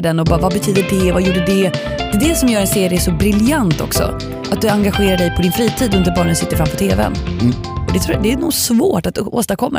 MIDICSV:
0, 0, Header, 1, 8, 480
1, 0, Start_track
1, 0, Key_signature, 0, "major"
1, 0, Tempo, 491803
1, 259, Time_signature, 4, 2, 24, 8
1, 9463, End_track
2, 0, Start_track
2, 0, Title_t, "Lead electric guitar"
2, 0, Program_c, 0, 29
2, 750, Note_on_c, 0, 72, 73
2, 1235, Note_on_c, 0, 74, 83
2, 1239, Note_off_c, 0, 72, 0
2, 1950, Note_off_c, 0, 74, 0
2, 1954, Note_on_c, 0, 77, 91
2, 2170, Note_off_c, 0, 77, 0
2, 2192, Note_on_c, 0, 76, 89
2, 2867, Note_off_c, 0, 76, 0
2, 4837, Note_on_c, 0, 79, 94
2, 4941, Note_off_c, 0, 79, 0
2, 4952, Note_on_c, 0, 79, 102
2, 5787, Note_off_c, 0, 79, 0
2, 5791, Note_on_c, 0, 77, 87
2, 6027, Note_on_c, 0, 72, 76
2, 6032, Note_off_c, 0, 77, 0
2, 6944, Note_off_c, 0, 72, 0
2, 9463, End_track
3, 0, Start_track
3, 0, Title_t, "Synth keys"
3, 0, Program_c, 1, 88
3, 255, Note_on_c, 1, 60, 74
3, 258, Note_on_c, 1, 65, 71
3, 260, Note_on_c, 1, 50, 67
3, 263, Note_on_c, 1, 69, 72
3, 266, Note_on_c, 1, 74, 82
3, 462, Control_c, 1, 64, 127
3, 940, Note_off_c, 1, 50, 0
3, 994, Note_off_c, 1, 60, 0
3, 996, Note_off_c, 1, 65, 0
3, 998, Note_off_c, 1, 69, 0
3, 999, Note_off_c, 1, 74, 0
3, 1935, Note_on_c, 1, 60, 62
3, 1940, Note_on_c, 1, 65, 63
3, 1943, Note_on_c, 1, 69, 62
3, 1947, Note_on_c, 1, 77, 71
3, 2121, Note_off_c, 1, 60, 0
3, 2123, Note_off_c, 1, 65, 0
3, 2125, Note_off_c, 1, 69, 0
3, 2127, Note_off_c, 1, 77, 0
3, 2174, Note_on_c, 1, 60, 64
3, 2178, Note_on_c, 1, 67, 63
3, 2180, Note_on_c, 1, 45, 57
3, 2182, Note_on_c, 1, 69, 60
3, 2186, Note_on_c, 1, 76, 72
3, 2191, Control_c, 1, 64, 0
3, 2343, Control_c, 1, 64, 127
3, 2860, Note_off_c, 1, 45, 0
3, 2913, Note_off_c, 1, 60, 0
3, 2916, Note_off_c, 1, 67, 0
3, 2917, Note_off_c, 1, 69, 0
3, 2920, Note_off_c, 1, 76, 0
3, 3854, Note_on_c, 1, 60, 84
3, 3857, Note_on_c, 1, 67, 76
3, 3859, Note_on_c, 1, 43, 69
3, 3860, Note_on_c, 1, 71, 78
3, 3865, Note_on_c, 1, 76, 97
3, 3869, Control_c, 1, 64, 0
3, 4045, Control_c, 1, 64, 127
3, 4540, Note_off_c, 1, 43, 0
3, 4624, Note_off_c, 1, 60, 0
3, 4626, Note_off_c, 1, 67, 0
3, 4627, Note_off_c, 1, 71, 0
3, 4630, Note_off_c, 1, 76, 0
3, 5775, Note_on_c, 1, 60, 70
3, 5779, Note_on_c, 1, 65, 65
3, 5783, Note_on_c, 1, 69, 68
3, 5787, Note_on_c, 1, 76, 62
3, 5790, Control_c, 1, 64, 0
3, 5841, Note_off_c, 1, 76, 0
3, 5845, Note_on_c, 1, 77, 77
3, 5967, Control_c, 1, 64, 127
3, 6545, Note_off_c, 1, 60, 0
3, 6547, Note_off_c, 1, 65, 0
3, 6549, Note_off_c, 1, 69, 0
3, 6580, Note_off_c, 1, 77, 0
3, 7459, Note_on_c, 1, 84, 56
3, 7465, Note_on_c, 1, 79, 49
3, 7687, Note_off_c, 1, 84, 0
3, 7690, Note_off_c, 1, 79, 0
3, 7700, Note_on_c, 1, 81, 62
3, 7706, Note_on_c, 1, 76, 50
3, 7930, Note_off_c, 1, 76, 0
3, 7941, Note_on_c, 1, 36, 73
3, 7941, Note_on_c, 1, 60, 74
3, 7941, Note_on_c, 1, 67, 67
3, 7941, Note_on_c, 1, 69, 66
3, 7942, Note_on_c, 1, 76, 83
3, 7953, Control_c, 1, 64, 0
3, 8156, Note_off_c, 1, 81, 0
3, 8163, Note_off_c, 1, 36, 0
3, 8163, Note_off_c, 1, 60, 0
3, 8163, Note_off_c, 1, 67, 0
3, 8163, Note_off_c, 1, 69, 0
3, 8163, Note_off_c, 1, 76, 0
3, 9463, End_track
4, 0, Start_track
4, 0, Title_t, "Analog synth pad"
4, 0, Program_c, 2, 89
4, 257, Note_on_c, 2, 53, 63
4, 258, Note_on_c, 2, 57, 64
4, 259, Note_on_c, 2, 62, 77
4, 260, Note_on_c, 2, 48, 72
4, 2159, Note_off_c, 2, 53, 0
4, 2160, Note_off_c, 2, 62, 0
4, 2176, Note_on_c, 2, 55, 66
4, 2176, Note_on_c, 2, 64, 77
4, 3822, Note_off_c, 2, 57, 0
4, 3859, Note_on_c, 2, 71, 65
4, 5741, Note_off_c, 2, 55, 0
4, 5741, Note_off_c, 2, 64, 0
4, 5759, Note_off_c, 2, 71, 0
4, 5772, Note_on_c, 2, 65, 85
4, 5776, Note_on_c, 2, 53, 68
4, 5776, Note_on_c, 2, 57, 68
4, 7900, Note_off_c, 2, 48, 0
4, 7914, Note_off_c, 2, 65, 0
4, 7916, Note_off_c, 2, 53, 0
4, 7916, Note_off_c, 2, 57, 0
4, 7943, Note_on_c, 2, 55, 63
4, 7943, Note_on_c, 2, 57, 64
4, 7943, Note_on_c, 2, 64, 72
4, 7944, Note_on_c, 2, 48, 67
4, 8164, Note_off_c, 2, 55, 0
4, 8164, Note_off_c, 2, 57, 0
4, 8164, Note_off_c, 2, 64, 0
4, 8165, Note_off_c, 2, 48, 0
4, 9463, End_track
5, 0, Start_track
5, 0, Title_t, "Clean electric guitar"
5, 0, Program_c, 3, 27
5, 499, Note_on_c, 3, 57, 68
5, 589, Note_off_c, 3, 57, 0
5, 619, Note_on_c, 3, 60, 69
5, 710, Note_off_c, 3, 60, 0
5, 975, Note_on_c, 3, 62, 74
5, 1067, Note_off_c, 3, 62, 0
5, 1096, Note_on_c, 3, 60, 68
5, 1187, Note_off_c, 3, 60, 0
5, 1217, Note_on_c, 3, 62, 77
5, 1308, Note_off_c, 3, 62, 0
5, 1579, Note_on_c, 3, 57, 68
5, 1670, Note_off_c, 3, 57, 0
5, 1819, Note_on_c, 3, 57, 77
5, 1909, Note_off_c, 3, 57, 0
5, 2061, Note_on_c, 3, 53, 66
5, 2151, Note_off_c, 3, 53, 0
5, 2418, Note_on_c, 3, 55, 70
5, 2509, Note_off_c, 3, 55, 0
5, 2540, Note_on_c, 3, 57, 70
5, 2630, Note_off_c, 3, 57, 0
5, 2900, Note_on_c, 3, 60, 73
5, 2990, Note_off_c, 3, 60, 0
5, 3019, Note_on_c, 3, 57, 69
5, 3109, Note_off_c, 3, 57, 0
5, 3255, Note_on_c, 3, 55, 73
5, 3347, Note_off_c, 3, 55, 0
5, 3377, Note_on_c, 3, 52, 62
5, 3468, Note_off_c, 3, 52, 0
5, 3858, Note_on_c, 3, 55, 73
5, 3949, Note_off_c, 3, 55, 0
5, 4336, Note_on_c, 3, 57, 71
5, 4427, Note_off_c, 3, 57, 0
5, 4455, Note_on_c, 3, 59, 68
5, 4547, Note_off_c, 3, 59, 0
5, 4816, Note_on_c, 3, 60, 77
5, 4907, Note_off_c, 3, 60, 0
5, 4934, Note_on_c, 3, 59, 68
5, 5026, Note_off_c, 3, 59, 0
5, 5055, Note_on_c, 3, 60, 79
5, 5147, Note_off_c, 3, 60, 0
5, 5416, Note_on_c, 3, 57, 70
5, 5508, Note_off_c, 3, 57, 0
5, 5657, Note_on_c, 3, 57, 78
5, 5748, Note_off_c, 3, 57, 0
5, 5896, Note_on_c, 3, 53, 73
5, 5987, Note_off_c, 3, 53, 0
5, 6256, Note_on_c, 3, 55, 68
5, 6347, Note_off_c, 3, 55, 0
5, 6378, Note_on_c, 3, 57, 68
5, 6469, Note_off_c, 3, 57, 0
5, 6737, Note_on_c, 3, 53, 74
5, 6828, Note_off_c, 3, 53, 0
5, 6860, Note_on_c, 3, 52, 74
5, 6950, Note_off_c, 3, 52, 0
5, 7096, Note_on_c, 3, 53, 71
5, 7187, Note_off_c, 3, 53, 0
5, 7217, Note_on_c, 3, 55, 63
5, 7308, Note_off_c, 3, 55, 0
5, 7701, Note_on_c, 3, 57, 68
5, 7791, Note_off_c, 3, 57, 0
5, 7942, Note_on_c, 3, 55, 73
5, 8085, Note_off_c, 3, 55, 0
5, 9463, End_track
6, 0, Start_track
6, 0, Title_t, "Fingered electric bass"
6, 0, Program_c, 4, 33
6, 258, Note_on_c, 4, 38, 97
6, 438, Note_off_c, 4, 38, 0
6, 618, Note_on_c, 4, 50, 84
6, 708, Note_off_c, 4, 50, 0
6, 863, Note_on_c, 4, 38, 70
6, 951, Note_off_c, 4, 38, 0
6, 1099, Note_on_c, 4, 40, 83
6, 1189, Note_off_c, 4, 40, 0
6, 1218, Note_on_c, 4, 38, 81
6, 1398, Note_off_c, 4, 38, 0
6, 1819, Note_on_c, 4, 36, 76
6, 1909, Note_off_c, 4, 36, 0
6, 1935, Note_on_c, 4, 35, 77
6, 2026, Note_off_c, 4, 35, 0
6, 2057, Note_on_c, 4, 34, 77
6, 2148, Note_off_c, 4, 34, 0
6, 2178, Note_on_c, 4, 33, 90
6, 2358, Note_off_c, 4, 33, 0
6, 2536, Note_on_c, 4, 33, 79
6, 2627, Note_off_c, 4, 33, 0
6, 2901, Note_on_c, 4, 31, 84
6, 3080, Note_off_c, 4, 31, 0
6, 3137, Note_on_c, 4, 28, 83
6, 3317, Note_off_c, 4, 28, 0
6, 3375, Note_on_c, 4, 33, 86
6, 3556, Note_off_c, 4, 33, 0
6, 3616, Note_on_c, 4, 33, 79
6, 3797, Note_off_c, 4, 33, 0
6, 3860, Note_on_c, 4, 31, 98
6, 4220, Note_off_c, 4, 31, 0
6, 4457, Note_on_c, 4, 43, 93
6, 4548, Note_off_c, 4, 43, 0
6, 4699, Note_on_c, 4, 40, 74
6, 4789, Note_off_c, 4, 40, 0
6, 4937, Note_on_c, 4, 31, 78
6, 5028, Note_off_c, 4, 31, 0
6, 5056, Note_on_c, 4, 33, 88
6, 5237, Note_off_c, 4, 33, 0
6, 5657, Note_on_c, 4, 31, 80
6, 5748, Note_off_c, 4, 31, 0
6, 5778, Note_on_c, 4, 29, 94
6, 5868, Note_off_c, 4, 29, 0
6, 5894, Note_on_c, 4, 30, 84
6, 5986, Note_off_c, 4, 30, 0
6, 6015, Note_on_c, 4, 29, 97
6, 6196, Note_off_c, 4, 29, 0
6, 6378, Note_on_c, 4, 29, 80
6, 6468, Note_off_c, 4, 29, 0
6, 6742, Note_on_c, 4, 29, 73
6, 6921, Note_off_c, 4, 29, 0
6, 7096, Note_on_c, 4, 41, 86
6, 7187, Note_off_c, 4, 41, 0
6, 7215, Note_on_c, 4, 29, 80
6, 7307, Note_off_c, 4, 29, 0
6, 7338, Note_on_c, 4, 31, 82
6, 7428, Note_off_c, 4, 31, 0
6, 7579, Note_on_c, 4, 29, 75
6, 7669, Note_off_c, 4, 29, 0
6, 7698, Note_on_c, 4, 41, 86
6, 7878, Note_off_c, 4, 41, 0
6, 7939, Note_on_c, 4, 36, 82
6, 8162, Note_off_c, 4, 36, 0
6, 9463, End_track
7, 0, Start_track
7, 0, Title_t, "Muted clean electric guitar strokes"
7, 378, Note_on_c, 9, 29, 42
7, 476, Note_off_c, 9, 29, 0
7, 736, Note_on_c, 9, 29, 40
7, 834, Note_off_c, 9, 29, 0
7, 1458, Note_on_c, 9, 29, 40
7, 1556, Note_off_c, 9, 29, 0
7, 1941, Note_on_c, 9, 29, 41
7, 2038, Note_off_c, 9, 29, 0
7, 2301, Note_on_c, 9, 29, 40
7, 2398, Note_off_c, 9, 29, 0
7, 2658, Note_on_c, 9, 29, 39
7, 2755, Note_off_c, 9, 29, 0
7, 3137, Note_on_c, 9, 29, 42
7, 3235, Note_off_c, 9, 29, 0
7, 4216, Note_on_c, 9, 29, 42
7, 4313, Note_off_c, 9, 29, 0
7, 4574, Note_on_c, 9, 29, 40
7, 4672, Note_off_c, 9, 29, 0
7, 5299, Note_on_c, 9, 29, 39
7, 5397, Note_off_c, 9, 29, 0
7, 5776, Note_on_c, 9, 29, 41
7, 5873, Note_off_c, 9, 29, 0
7, 6136, Note_on_c, 9, 29, 45
7, 6233, Note_off_c, 9, 29, 0
7, 6496, Note_on_c, 9, 29, 40
7, 6594, Note_off_c, 9, 29, 0
7, 6978, Note_on_c, 9, 29, 43
7, 7075, Note_off_c, 9, 29, 0
7, 9463, End_track
8, 0, Start_track
8, 0, Title_t, "Drums"
8, 256, Note_on_c, 9, 42, 87
8, 258, Note_on_c, 9, 36, 103
8, 354, Note_off_c, 9, 42, 0
8, 356, Note_off_c, 9, 36, 0
8, 497, Note_on_c, 9, 42, 75
8, 594, Note_off_c, 9, 42, 0
8, 737, Note_on_c, 9, 38, 108
8, 738, Note_on_c, 9, 42, 81
8, 834, Note_off_c, 9, 38, 0
8, 836, Note_off_c, 9, 42, 0
8, 977, Note_on_c, 9, 42, 69
8, 981, Note_on_c, 9, 36, 94
8, 1074, Note_off_c, 9, 42, 0
8, 1079, Note_off_c, 9, 36, 0
8, 1219, Note_on_c, 9, 42, 73
8, 1317, Note_off_c, 9, 42, 0
8, 1461, Note_on_c, 9, 42, 62
8, 1559, Note_off_c, 9, 42, 0
8, 1699, Note_on_c, 9, 38, 104
8, 1699, Note_on_c, 9, 42, 83
8, 1796, Note_off_c, 9, 38, 0
8, 1796, Note_off_c, 9, 42, 0
8, 1937, Note_on_c, 9, 42, 64
8, 2035, Note_off_c, 9, 42, 0
8, 2177, Note_on_c, 9, 42, 94
8, 2178, Note_on_c, 9, 36, 101
8, 2275, Note_off_c, 9, 42, 0
8, 2276, Note_off_c, 9, 36, 0
8, 2417, Note_on_c, 9, 42, 71
8, 2514, Note_off_c, 9, 42, 0
8, 2657, Note_on_c, 9, 38, 103
8, 2659, Note_on_c, 9, 42, 82
8, 2755, Note_off_c, 9, 38, 0
8, 2756, Note_off_c, 9, 42, 0
8, 2895, Note_on_c, 9, 42, 72
8, 2901, Note_on_c, 9, 36, 97
8, 2992, Note_off_c, 9, 42, 0
8, 2999, Note_off_c, 9, 36, 0
8, 3137, Note_on_c, 9, 42, 73
8, 3138, Note_on_c, 9, 36, 71
8, 3235, Note_off_c, 9, 42, 0
8, 3236, Note_off_c, 9, 36, 0
8, 3380, Note_on_c, 9, 42, 62
8, 3478, Note_off_c, 9, 42, 0
8, 3619, Note_on_c, 9, 38, 104
8, 3620, Note_on_c, 9, 42, 80
8, 3717, Note_off_c, 9, 38, 0
8, 3717, Note_off_c, 9, 42, 0
8, 3859, Note_on_c, 9, 36, 100
8, 3860, Note_on_c, 9, 42, 66
8, 3957, Note_off_c, 9, 36, 0
8, 3957, Note_off_c, 9, 42, 0
8, 4100, Note_on_c, 9, 42, 88
8, 4198, Note_off_c, 9, 42, 0
8, 4340, Note_on_c, 9, 42, 76
8, 4438, Note_off_c, 9, 42, 0
8, 4578, Note_on_c, 9, 38, 102
8, 4580, Note_on_c, 9, 42, 83
8, 4676, Note_off_c, 9, 38, 0
8, 4677, Note_off_c, 9, 42, 0
8, 4818, Note_on_c, 9, 42, 69
8, 4822, Note_on_c, 9, 36, 97
8, 4916, Note_off_c, 9, 42, 0
8, 4920, Note_off_c, 9, 36, 0
8, 5059, Note_on_c, 9, 42, 75
8, 5156, Note_off_c, 9, 42, 0
8, 5302, Note_on_c, 9, 42, 65
8, 5399, Note_off_c, 9, 42, 0
8, 5540, Note_on_c, 9, 38, 109
8, 5540, Note_on_c, 9, 42, 81
8, 5637, Note_off_c, 9, 38, 0
8, 5637, Note_off_c, 9, 42, 0
8, 5779, Note_on_c, 9, 36, 102
8, 5779, Note_on_c, 9, 42, 64
8, 5876, Note_off_c, 9, 36, 0
8, 5876, Note_off_c, 9, 42, 0
8, 6016, Note_on_c, 9, 42, 92
8, 6114, Note_off_c, 9, 42, 0
8, 6258, Note_on_c, 9, 42, 71
8, 6355, Note_off_c, 9, 42, 0
8, 6377, Note_on_c, 9, 36, 89
8, 6475, Note_off_c, 9, 36, 0
8, 6497, Note_on_c, 9, 38, 100
8, 6499, Note_on_c, 9, 42, 81
8, 6595, Note_off_c, 9, 38, 0
8, 6596, Note_off_c, 9, 42, 0
8, 6737, Note_on_c, 9, 42, 76
8, 6742, Note_on_c, 9, 36, 97
8, 6834, Note_off_c, 9, 42, 0
8, 6839, Note_off_c, 9, 36, 0
8, 6857, Note_on_c, 9, 42, 50
8, 6955, Note_off_c, 9, 42, 0
8, 6978, Note_on_c, 9, 36, 78
8, 6978, Note_on_c, 9, 38, 50
8, 6978, Note_on_c, 9, 42, 74
8, 7076, Note_off_c, 9, 36, 0
8, 7076, Note_off_c, 9, 38, 0
8, 7076, Note_off_c, 9, 42, 0
8, 7096, Note_on_c, 9, 38, 48
8, 7194, Note_off_c, 9, 38, 0
8, 7219, Note_on_c, 9, 48, 68
8, 7221, Note_on_c, 9, 42, 66
8, 7316, Note_off_c, 9, 48, 0
8, 7318, Note_off_c, 9, 42, 0
8, 7339, Note_on_c, 9, 48, 57
8, 7341, Note_on_c, 9, 42, 49
8, 7436, Note_off_c, 9, 48, 0
8, 7438, Note_off_c, 9, 42, 0
8, 7457, Note_on_c, 9, 47, 75
8, 7458, Note_on_c, 9, 42, 80
8, 7555, Note_off_c, 9, 47, 0
8, 7556, Note_off_c, 9, 42, 0
8, 7579, Note_on_c, 9, 45, 68
8, 7676, Note_off_c, 9, 45, 0
8, 7700, Note_on_c, 9, 42, 66
8, 7700, Note_on_c, 9, 43, 89
8, 7797, Note_off_c, 9, 42, 0
8, 7797, Note_off_c, 9, 43, 0
8, 7820, Note_on_c, 9, 43, 82
8, 7917, Note_off_c, 9, 43, 0
8, 7940, Note_on_c, 9, 36, 101
8, 8037, Note_off_c, 9, 36, 0
8, 9463, End_track
0, 0, End_of_file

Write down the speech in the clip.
den och bara vad betyder det, vad gjorde det? Det är det som gör en serie så briljant också. Att du engagerar dig på din fritid och inte bara när du sitter framför tvn. Mm. Och det, tror det är nog svårt att åstadkomma